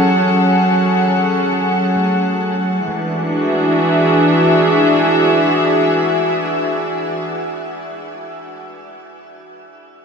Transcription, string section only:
0.00 2.86 F#3 medium
0.00 2.86 C#4 medium
0.00 2.88 G#4 medium
0.00 2.88 A4 medium
0.00 2.87 F#5 medium
2.86 7.24 E3 medium
3.01 7.24 D4 medium
3.14 7.24 F#4 medium
3.29 7.25 G#4 medium
3.41 7.24 E5 medium

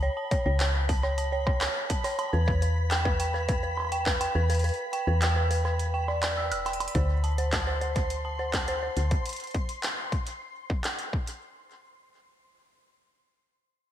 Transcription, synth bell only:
0.00 0.03 C#5 loud
0.00 0.31 C#5 loud
0.00 0.17 A5 loud
0.17 0.29 A5 loud
0.31 0.44 C#5 loud
0.46 0.53 C#5 loud
0.60 0.73 C#5 medium
0.89 0.96 A5 loud
1.03 1.11 C#5 loud
1.18 1.30 A5 loud
1.32 1.45 C#5 loud
1.47 1.54 C#5 loud
1.61 1.74 C#5 medium
1.90 1.97 A5 loud
2.04 2.12 C#5 loud
2.19 2.31 A5 loud
2.33 2.46 B4 loud
2.47 2.55 B4 loud
2.62 2.74 B4 medium
2.91 2.98 G5 loud
3.05 3.13 B4 loud
3.20 3.32 G5 loud
3.34 3.47 B4 loud
3.49 3.56 B4 loud
3.63 3.76 B4 medium
3.92 3.99 G5 loud
4.06 4.14 B4 loud
4.21 4.33 G5 loud
4.35 4.48 B4 loud
4.50 4.57 B4 loud
4.64 4.77 B4 medium
4.93 5.00 G5 loud
5.07 5.15 B4 loud
5.22 5.34 G5 loud
5.36 5.49 B4 loud
5.51 5.58 B4 loud
5.65 5.77 B4 medium
5.94 6.01 G5 loud
6.08 6.16 D5 medium
6.23 6.30 D5 medium
6.37 6.50 E6 medium
6.52 6.59 E6 medium
6.66 6.80 G5 medium
6.95 7.07 C5 medium
7.24 7.31 A5 loud
7.38 7.46 C5 medium
7.53 7.65 A5 loud
7.67 7.79 C5 loud
7.81 7.89 C5 medium
7.96 8.08 C5 medium
8.25 8.32 A5 loud
8.39 8.47 C5 loud
8.54 8.66 A5 loud
8.68 8.81 C5 loud
8.83 8.90 C5 loud
8.97 9.09 C5 medium

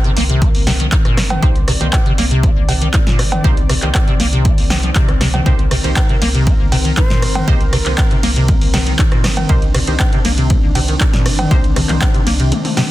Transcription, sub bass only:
0.17 0.50 C2 loud
0.55 0.87 C2 medium
1.05 1.38 G1 medium
1.43 1.76 C2 medium
1.81 1.90 C2 medium
2.18 2.51 C2 loud
2.56 2.89 C2 medium
3.07 3.40 G1 medium
3.44 3.77 C2 loud
3.83 3.92 C2 medium
4.20 4.53 C2 loud
4.58 4.91 C2 medium
5.09 5.41 C2 loud
5.46 5.79 C2 medium
5.84 5.93 C2 medium
6.22 6.55 C2 loud
6.60 6.93 C2 medium
7.10 7.43 G1 medium
7.48 7.81 C2 medium
7.86 7.95 C2 medium
8.23 8.56 C2 loud
8.61 8.94 C2 medium
9.12 9.45 G1 loud
9.49 9.83 C2 loud
9.88 9.97 C2 medium
10.25 10.58 C2 loud
10.63 10.96 C2 medium
11.14 11.46 G1 loud
11.51 11.84 C2 loud
11.89 11.98 C2 medium
12.27 12.52 C2 loud

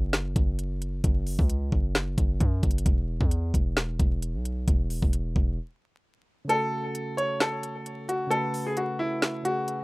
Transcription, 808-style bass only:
0.00 0.34 F#1 loud
0.36 1.01 F#1 loud
1.04 1.37 F#1 loud
1.39 1.71 C#2 loud
1.72 2.16 F#1 loud
2.18 2.40 F#1 loud
2.40 2.62 F#2 loud
2.63 2.85 F#1 loud
2.86 3.19 E1 loud
3.21 3.53 E2 loud
3.54 3.98 E1 loud
3.99 4.36 E1 loud
4.34 4.66 B1 loud
4.68 5.01 E1 loud
5.02 5.34 E1 loud
5.36 5.59 E1 loud

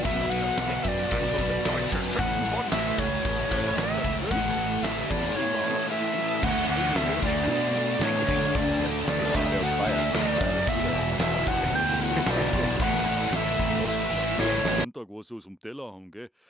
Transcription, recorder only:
0.04 0.32 E5 medium
0.30 0.85 F#5 loud
0.83 0.89 E5 medium
0.88 1.90 D5 medium
2.19 2.68 F#5 loud
2.71 3.01 E5 medium
2.99 3.79 C#5 medium
3.78 4.17 E5 loud
4.31 4.85 F#5 loud
4.83 5.12 E5 medium
5.10 5.37 D5 medium
5.36 5.89 C#5 medium
5.90 6.45 E5 medium
6.44 6.69 F#5 loud
6.69 6.98 F#5 medium
6.96 7.22 E5 medium
7.25 8.05 D5 medium
8.03 8.58 C#5 medium
8.56 8.85 D5 loud
9.09 9.37 D5 medium
9.36 9.65 E5 loud
9.63 9.90 F#5 loud
9.89 10.16 E5 medium
10.15 10.70 D5 loud
10.69 11.19 E5 loud
11.20 11.50 E5 loud
11.48 11.77 F#5 loud
11.75 12.04 G5 loud
12.02 12.32 F#5 loud
12.30 12.81 D5 loud
12.83 13.38 F#5 medium
13.36 13.87 E5 loud
13.87 14.41 E5 medium
14.40 14.85 C#5 medium

